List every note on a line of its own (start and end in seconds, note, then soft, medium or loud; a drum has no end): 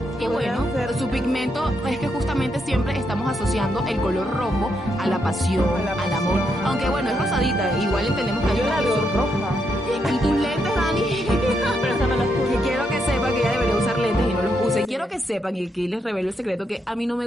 0.00 0.90 G2 medium
0.00 2.73 A#3 medium
0.00 2.68 D4 soft
0.00 1.27 F4 medium
0.00 5.54 F4 medium
0.00 5.55 F4 medium
0.00 0.23 A#4 medium
0.00 2.73 A#4 medium
0.00 2.69 D5 medium
0.00 1.29 F5 medium
0.04 0.12 G2 soft
0.04 0.12 F3 soft
0.04 0.11 A3 medium
0.22 0.30 G1 medium
0.22 0.30 G2 soft
0.22 0.29 F3 soft
0.22 0.29 A#3 soft
0.22 0.59 C5 medium
0.40 0.48 G2 soft
0.40 0.47 F3 medium
0.40 taiko mid medium
0.58 0.65 G1 medium
0.58 0.65 G2 medium
0.58 0.75 F3 medium
0.58 0.74 A#3 medium
0.58 1.30 A#4 medium
0.58 taiko medium
0.76 0.83 G2 medium
0.76 0.83 F3 soft
0.76 0.83 A3 medium
0.76 taiko mid soft
0.93 1.02 G1 soft
0.93 1.01 G2 medium
0.93 1.01 F3 medium
0.93 1.01 A#3 medium
0.93 taiko mid medium
1.11 1.19 G2 medium
1.11 1.28 F3 medium
1.11 1.28 A#3 medium
1.11 taiko medium
1.29 1.66 G4 medium
1.29 2.55 A#4 medium
1.29 2.69 A#5 loud
1.47 1.54 G2 soft
1.47 1.54 F3 soft
1.47 1.54 A#3 medium
1.47 taiko mid soft
1.65 1.73 G1 medium
1.65 1.72 G2 medium
1.65 1.81 F3 medium
1.65 1.82 A#3 medium
1.65 2.55 F4 medium
1.65 taiko medium
1.82 1.90 G2 medium
1.82 1.89 F3 medium
1.82 1.90 A3 medium
2.00 2.08 G1 medium
2.00 2.08 G2 medium
2.00 2.08 F3 medium
2.00 2.08 A#3 medium
2.00 taiko mid medium
2.18 2.25 G2 medium
2.18 2.35 F3 medium
2.18 2.35 A#3 medium
2.18 taiko medium
2.37 2.44 G1 medium
2.37 2.44 G2 medium
2.37 2.44 F3 medium
2.37 2.44 A3 medium
2.37 taiko mid medium
2.56 taiko mid medium
2.71 2.79 G1 medium
2.71 2.79 G2 medium
2.71 3.76 G2 medium
2.71 2.89 F3 medium
2.71 2.89 A3 medium
2.71 5.58 C4 medium
2.71 5.54 C4 medium
2.71 4.12 A4 medium
2.71 3.07 A4 medium
2.71 5.58 C5 medium
2.71 8.44 A5 medium
2.71 4.13 A5 loud
2.71 taiko loud
2.90 2.97 G2 medium
2.90 2.98 F3 medium
2.90 2.98 G3 medium
3.08 3.15 G1 medium
3.08 3.15 G2 medium
3.08 3.15 F3 medium
3.08 3.15 A3 medium
3.08 3.44 G4 medium
3.26 3.33 G2 medium
3.26 3.33 F3 medium
3.26 taiko mid medium
3.43 3.51 G1 medium
3.43 3.50 G2 medium
3.43 3.61 F3 medium
3.43 3.61 A3 medium
3.43 3.80 F4 medium
3.43 taiko medium
3.61 3.68 G2 medium
3.61 3.69 F3 medium
3.61 3.69 G3 medium
3.61 taiko mid medium
3.79 3.86 G1 medium
3.79 3.86 G2 medium
3.79 3.87 F3 medium
3.79 3.87 A3 medium
3.79 4.16 D#4 medium
3.79 taiko mid medium
3.97 4.04 G2 medium
3.97 4.14 F3 medium
3.97 4.14 A3 medium
3.97 taiko medium
4.15 4.87 D4 medium
4.15 4.85 G4 medium
4.15 4.87 G5 loud
4.32 4.40 G2 medium
4.32 4.40 F3 medium
4.32 4.40 A3 medium
4.32 taiko mid soft
4.50 4.58 G1 medium
4.50 4.58 G2 loud
4.50 4.66 F3 medium
4.50 4.67 A3 medium
4.50 taiko medium
4.67 4.76 G2 medium
4.67 4.75 F3 medium
4.67 4.75 G3 medium
4.85 4.94 G1 medium
4.85 4.94 G2 medium
4.85 4.93 F3 medium
4.85 4.93 A3 medium
4.85 5.22 C4 medium
4.85 5.58 F4 medium
4.85 5.57 F5 loud
4.85 taiko high medium
5.04 5.12 G2 medium
5.04 5.20 F3 medium
5.04 5.21 A3 medium
5.04 taiko high medium
5.21 5.29 G1 medium
5.21 5.30 G2 medium
5.21 5.28 F3 medium
5.21 5.29 G3 medium
5.21 5.58 A4 medium
5.21 taiko low-mid medium
5.41 taiko low loud
5.57 5.65 G1 medium
5.57 5.65 G2 medium
5.57 8.43 F3 medium
5.57 5.74 F3 medium
5.57 5.74 A3 medium
5.57 11.30 D4 medium
5.57 8.39 F4 medium
5.57 5.93 G4 medium
5.57 11.29 A4 medium
5.57 11.28 D5 medium
5.57 6.63 D5 loud
5.57 6.65 D6 loud
5.57 taiko loud
5.75 5.83 G2 medium
5.75 5.82 F3 medium
5.75 5.82 G3 medium
5.93 6.01 G1 medium
5.93 6.01 G2 medium
5.93 6.00 F3 medium
5.93 6.00 A3 medium
5.93 6.30 F4 medium
6.10 6.19 G2 medium
6.10 6.18 F3 medium
6.10 taiko mid medium
6.28 6.36 G1 medium
6.28 6.36 G2 medium
6.28 6.45 F3 medium
6.28 6.45 A3 medium
6.28 6.66 A#3 medium
6.28 taiko medium
6.46 6.55 G2 medium
6.46 6.54 F3 medium
6.46 6.54 G3 medium
6.46 taiko mid medium
6.64 6.71 G1 medium
6.64 6.72 G2 medium
6.64 6.72 F3 medium
6.64 6.72 A3 medium
6.64 7.02 A4 medium
6.64 7.01 F5 medium
6.64 7.01 F6 loud
6.64 taiko mid medium
6.82 6.90 G2 medium
6.82 6.99 F3 loud
6.82 6.99 A3 loud
6.82 taiko medium
7.01 7.37 G4 medium
7.01 7.72 G5 loud
7.01 7.72 G6 loud
7.18 7.26 G2 medium
7.18 7.25 F3 medium
7.18 7.25 A3 medium
7.18 taiko mid medium
7.35 7.42 G1 loud
7.35 7.43 G2 loud
7.35 7.52 F3 medium
7.35 7.53 A3 loud
7.35 8.42 F4 medium
7.35 taiko medium
7.53 7.61 G2 medium
7.53 7.61 F3 medium
7.53 7.61 G3 medium
7.70 7.78 G1 medium
7.70 7.79 G2 medium
7.70 7.79 F3 medium
7.70 7.79 A3 medium
7.70 8.44 F5 loud
7.70 8.44 F6 loud
7.70 taiko mid medium
7.90 7.97 G2 medium
7.90 8.06 F3 loud
7.90 8.07 A3 medium
7.90 taiko medium
8.07 8.14 G1 medium
8.07 8.15 G2 medium
8.07 8.15 F3 medium
8.07 8.15 G3 medium
8.07 taiko mid medium
8.26 taiko mid medium
8.42 8.49 G1 loud
8.42 8.51 G2 loud
8.42 8.60 G3 loud
8.42 8.79 A#3 loud
8.42 14.15 A#3 loud
8.42 8.60 A#3 loud
8.42 11.29 G4 medium
8.42 9.49 D5 loud
8.42 9.48 D6 loud
8.42 taiko loud
8.61 8.68 G2 medium
8.61 8.68 G3 medium
8.61 8.68 A3 medium
8.78 8.85 G1 medium
8.78 8.86 G2 medium
8.78 8.86 G3 medium
8.78 8.86 A#3 medium
8.78 9.15 A4 loud
8.96 9.04 G2 medium
8.96 9.03 G3 medium
8.96 9.03 A3 medium
8.96 taiko mid medium
9.13 9.21 G1 medium
9.13 9.22 G2 loud
9.13 9.30 G3 medium
9.13 9.31 A#3 loud
9.13 9.49 G4 medium
9.13 taiko medium
9.31 9.40 G2 medium
9.31 9.39 G3 medium
9.31 9.39 A3 medium
9.31 taiko mid medium
9.49 9.57 G1 medium
9.49 9.58 G2 medium
9.49 9.57 G3 medium
9.49 9.57 A#3 medium
9.49 9.86 F4 medium
9.49 9.86 D5 medium
9.49 9.86 D6 loud
9.49 taiko mid medium
9.67 9.75 G2 medium
9.67 9.85 G3 medium
9.67 9.85 A#3 loud
9.67 taiko medium
9.86 10.58 A#3 loud
9.86 10.56 G4 medium
9.86 10.58 A#5 loud
10.03 10.11 G2 medium
10.03 10.11 G3 medium
10.03 10.11 A#3 medium
10.03 taiko mid medium
10.21 10.29 G1 loud
10.21 10.29 G2 loud
10.21 10.38 G3 loud
10.21 10.38 A#3 loud
10.21 taiko medium
10.39 10.47 G2 medium
10.39 10.47 G3 medium
10.39 10.47 A3 medium
10.56 10.64 G1 medium
10.56 10.64 G2 medium
10.56 10.64 G3 medium
10.56 10.64 A#3 medium
10.56 11.11 A4 medium
10.56 11.12 D5 loud
10.56 11.27 D6 loud
10.56 taiko mid medium
10.74 10.82 G2 loud
10.74 10.90 G3 loud
10.74 10.91 A#3 medium
10.74 taiko medium
10.92 11.00 G1 medium
10.92 11.00 G2 medium
10.92 10.99 G3 medium
10.92 11.00 A3 medium
10.92 taiko mid medium
11.11 taiko mid medium
11.28 11.36 G1 loud
11.28 11.36 G2 loud
11.28 11.45 F3 loud
11.28 11.45 A#3 loud
11.28 14.85 F4 medium
11.28 14.85 F4 loud
11.28 11.64 A#4 medium
11.28 14.15 A#4 loud
11.28 14.11 A#4 medium
11.28 11.99 D5 loud
11.28 14.11 D5 medium
11.28 11.99 D6 loud
11.28 taiko loud
11.46 11.54 G2 medium
11.46 11.53 F3 medium
11.46 11.54 A3 medium
11.63 11.71 G1 medium
11.63 11.72 G2 medium
11.63 11.71 F3 medium
11.63 11.71 A#3 medium
11.63 12.71 G4 loud
11.82 11.90 G2 medium
11.82 11.89 F3 medium
11.82 taiko mid medium
12.00 12.07 G1 medium
12.00 12.08 G2 loud
12.00 12.15 F3 loud
12.00 12.17 A#3 medium
12.00 12.54 C5 medium
12.00 12.54 C6 loud
12.00 taiko medium
12.17 12.26 G2 medium
12.17 12.24 F3 medium
12.17 12.24 A3 medium
12.17 taiko mid medium
12.34 12.43 G1 medium
12.34 12.43 G2 medium
12.34 12.42 F3 medium
12.34 12.42 A#3 medium
12.34 taiko mid medium
12.53 12.61 G2 medium
12.53 12.70 F3 medium
12.53 12.70 A#3 medium
12.53 12.72 A#4 medium
12.53 12.72 A#5 medium
12.53 taiko medium
12.72 13.08 F4 medium
12.72 14.15 D5 loud
12.72 14.12 D6 loud
12.89 12.97 G2 medium
12.89 12.96 F3 medium
12.89 12.97 A#3 medium
12.89 taiko mid medium
13.07 13.14 G1 medium
13.07 13.15 G2 loud
13.07 13.24 F3 medium
13.07 13.24 A#3 medium
13.07 14.16 A#4 medium
13.07 taiko medium
13.25 13.33 G2 medium
13.25 13.32 F3 medium
13.25 13.32 A3 medium
13.43 13.50 G1 medium
13.43 13.51 G2 medium
13.43 13.50 F3 medium
13.43 13.50 A#3 medium
13.43 taiko mid medium
13.61 13.68 G2 medium
13.61 13.78 F3 medium
13.61 13.78 A#3 medium
13.61 taiko medium
13.78 13.86 G1 medium
13.78 13.87 G2 medium
13.78 13.86 F3 medium
13.78 13.86 A3 medium
13.78 taiko mid medium
13.97 taiko mid medium
14.14 14.22 G1 medium
14.14 14.23 G2 medium
14.14 14.31 F3 medium
14.14 14.32 C4 medium
14.14 14.85 C4 medium
14.14 14.85 A4 medium
14.14 14.85 C5 medium
14.14 14.85 A5 loud
14.14 taiko loud
14.33 14.40 G2 medium
14.33 14.40 F3 medium
14.33 14.40 A#3 medium
14.50 14.57 G1 medium
14.50 14.58 G2 medium
14.50 14.58 F3 medium
14.50 14.58 C4 medium
14.68 14.76 G2 medium
14.68 14.76 F3 medium
14.68 14.75 A3 medium
14.68 taiko mid medium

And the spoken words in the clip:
Y bueno, ser- su pigmento es que justamente siempre estamos asociando el color rojo a la pasión, A la al amor. Aunque bueno, es rosadita, igual entendemos que hay Yo unas la que veo son- roja. ¿Y tus lentes, Dani? Préstame los tuyos. Y quiero que sepan que ella debería usar lentes y no los usa. Y quiero que sepan, y aquí les revelo el secreto, que a mí no me